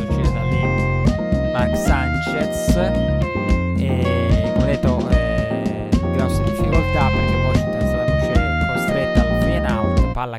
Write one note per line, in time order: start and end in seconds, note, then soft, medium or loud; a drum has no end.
0.00 0.16 F4 medium
0.00 0.24 C#5 medium
0.08 0.24 C#2 medium
0.08 0.23 F3 medium
0.08 0.24 A#3 medium
0.08 0.24 D#4 medium
0.08 0.24 A#4 medium
0.23 1.02 F1 loud
0.23 0.44 D#4 medium
0.23 1.07 C5 loud
0.23 kick medium
0.23 closed hi-hat medium
0.23 muted conga medium
0.51 closed hi-hat medium
0.51 high conga medium
0.51 low conga medium
0.62 1.00 F3 medium
0.62 1.00 A#3 medium
0.62 0.84 C4 medium
0.62 1.00 D#4 medium
0.62 1.00 G4 medium
0.78 closed hi-hat medium
0.78 muted conga medium
0.78 low conga soft
1.05 1.19 F1 loud
1.05 1.87 D#5 loud
1.05 kick medium
1.05 snare loud
1.05 closed hi-hat loud
1.05 high conga medium
1.05 low conga medium
1.18 1.54 F3 medium
1.18 1.54 A#3 medium
1.18 1.55 D#4 medium
1.18 1.55 A#4 medium
1.18 muted slap bass stroke soft
1.18 low conga soft
1.32 1.45 C2 medium
1.32 1.42 C#4 medium
1.32 closed hi-hat medium
1.32 muted conga medium
1.45 1.55 D#4 medium
1.58 1.73 D#2 medium
1.58 1.78 F4 medium
1.58 closed hi-hat medium
1.58 high conga medium
1.58 low conga medium
1.73 1.87 F3 medium
1.73 1.87 A#3 medium
1.73 1.87 D#4 medium
1.73 1.87 G4 medium
1.85 2.13 D#2 loud
1.85 2.05 C#4 medium
1.85 2.42 F5 loud
1.85 kick loud
1.85 closed hi-hat medium
1.85 muted conga medium
2.14 closed hi-hat medium
2.14 low conga medium
2.26 2.63 F3 medium
2.26 2.63 A#3 medium
2.26 2.47 C4 medium
2.26 2.63 D#4 medium
2.26 2.63 G4 medium
2.41 3.24 D#5 loud
2.41 closed hi-hat medium
2.41 muted conga medium
2.41 low conga soft
2.55 muted slap bass stroke soft
2.68 3.07 A#1 medium
2.68 kick medium
2.68 snare loud
2.68 closed hi-hat medium
2.68 high conga medium
2.68 low conga medium
2.80 3.17 F3 medium
2.80 3.17 A#3 medium
2.80 3.17 D#4 medium
2.80 3.17 A#4 medium
2.80 low conga soft
2.94 3.04 C#4 medium
2.94 closed hi-hat medium
2.94 muted conga medium
3.08 3.21 C#2 medium
3.08 3.18 D#4 medium
3.21 3.41 F4 medium
3.21 3.77 C5 medium
3.21 muted slap bass stroke soft
3.21 closed hi-hat medium
3.21 high conga medium
3.21 low conga medium
3.35 3.48 G2 medium
3.35 3.49 F3 medium
3.35 3.50 A#3 medium
3.35 3.49 D#4 medium
3.35 3.50 G4 medium
3.48 4.27 F2 loud
3.48 3.68 D#4 medium
3.48 kick loud
3.48 closed hi-hat medium
3.48 muted conga medium
3.76 closed hi-hat medium
3.76 high conga medium
3.89 4.25 F3 medium
3.89 4.25 A#3 medium
3.89 4.09 C4 medium
3.89 4.25 D#4 medium
3.89 4.25 G4 medium
4.02 4.33 C#5 medium
4.02 closed hi-hat medium
4.02 muted conga medium
4.16 low conga soft
4.29 4.44 F2 medium
4.29 4.92 D#5 loud
4.29 kick medium
4.29 snare medium
4.29 high conga medium
4.29 low conga medium
4.43 4.79 F3 medium
4.43 4.79 A#3 medium
4.43 4.79 D#4 medium
4.43 4.79 A#4 medium
4.43 muted slap bass stroke soft
4.43 snare medium
4.56 4.71 C2 medium
4.56 4.66 C#4 medium
4.56 snare medium
4.56 muted conga loud
4.69 4.79 D#4 medium
4.69 snare medium
4.83 4.97 D#2 medium
4.83 5.03 F4 medium
4.83 snare medium
4.83 high conga loud
4.83 low conga medium
4.97 5.11 F3 medium
4.97 5.11 A#3 medium
4.97 5.11 D#4 medium
4.97 5.11 G4 medium
4.97 snare medium
5.10 5.37 A#1 loud
5.10 5.30 C#4 medium
5.10 5.62 D#5 loud
5.10 kick loud
5.10 closed hi-hat medium
5.10 muted conga medium
5.38 closed hi-hat medium
5.38 high conga medium
5.38 low conga medium
5.50 5.87 F3 medium
5.50 5.87 A#3 medium
5.50 5.71 C4 medium
5.50 5.87 D#4 medium
5.50 5.87 G4 medium
5.66 closed hi-hat medium
5.66 muted conga loud
5.66 low conga soft
5.79 muted slap bass stroke soft
5.92 6.31 F2 medium
5.92 6.70 C#5 medium
5.92 kick medium
5.92 snare loud
5.92 closed hi-hat loud
5.92 high conga loud
5.92 low conga medium
6.03 6.40 F3 medium
6.03 6.40 A#3 medium
6.03 6.41 D#4 medium
6.03 6.40 G4 medium
6.03 low conga soft
6.19 6.29 C#4 medium
6.19 closed hi-hat medium
6.19 muted conga loud
6.31 6.46 G1 medium
6.31 6.42 D#4 medium
6.44 6.64 F4 medium
6.44 muted slap bass stroke soft
6.44 closed hi-hat medium
6.44 high conga medium
6.44 low conga medium
6.59 6.73 G1 medium
6.59 6.73 F3 medium
6.59 6.73 A#3 medium
6.59 6.73 D#4 medium
6.59 6.73 F4 medium
6.72 7.51 F1 loud
6.72 6.92 D#4 medium
6.72 7.58 C5 loud
6.72 kick loud
6.72 closed hi-hat medium
6.72 muted conga medium
7.01 closed hi-hat medium
7.01 high conga medium
7.01 low conga medium
7.13 7.49 F3 medium
7.13 7.49 A#3 medium
7.13 7.33 C4 medium
7.13 7.49 D#4 medium
7.13 7.49 G4 medium
7.28 closed hi-hat medium
7.28 muted conga medium
7.55 7.68 F1 medium
7.55 8.37 D#5 loud
7.55 kick medium
7.55 snare loud
7.55 closed hi-hat loud
7.55 high conga loud
7.55 low conga loud
7.66 8.03 F3 medium
7.66 8.03 A#3 medium
7.66 8.03 D#4 medium
7.66 8.03 G4 medium
7.66 muted slap bass stroke soft
7.66 low conga soft
7.81 7.94 C2 medium
7.81 7.91 C#4 medium
7.81 closed hi-hat medium
7.81 muted conga loud
7.95 8.05 D#4 medium
8.08 8.21 C#2 medium
8.08 8.28 F4 medium
8.08 closed hi-hat medium
8.08 high conga medium
8.08 low conga medium
8.21 8.35 F3 medium
8.21 8.36 A#3 medium
8.21 8.35 D#4 medium
8.21 8.35 G4 medium
8.35 8.61 D#2 medium
8.35 8.55 C#4 medium
8.35 8.91 F5 loud
8.35 kick loud
8.35 closed hi-hat medium
8.35 muted conga medium
8.61 closed hi-hat medium
8.61 high conga medium
8.61 low conga medium
8.75 9.11 F3 medium
8.75 9.11 A#3 medium
8.75 8.94 C4 medium
8.75 9.11 D#4 medium
8.75 9.11 G4 medium
8.88 9.75 D#5 loud
8.88 closed hi-hat medium
8.88 muted conga medium
8.88 low conga soft
9.03 muted slap bass stroke soft
9.15 9.55 A#1 loud
9.15 kick medium
9.15 snare loud
9.15 closed hi-hat medium
9.15 high conga loud
9.15 low conga loud
9.29 9.65 F3 medium
9.29 9.66 A#3 medium
9.29 9.65 D#4 medium
9.29 9.66 G4 medium
9.29 low conga soft
9.42 9.53 C#4 medium
9.42 closed hi-hat medium
9.42 muted conga loud
9.56 9.70 C#2 medium
9.56 9.66 D#4 medium
9.69 9.90 F4 medium
9.69 muted slap bass stroke soft
9.69 closed hi-hat medium
9.69 high conga medium
9.69 low conga loud
9.73 10.01 C#5 medium
9.83 9.97 F2 medium
9.83 9.98 F3 medium
9.83 9.97 A#3 medium
9.83 9.97 D#4 medium
9.83 9.98 G4 medium
9.97 10.15 A#1 loud
9.97 10.15 C#4 medium
9.97 10.15 C5 loud
9.97 kick loud
9.97 closed hi-hat medium
9.97 muted conga medium
10.11 low conga soft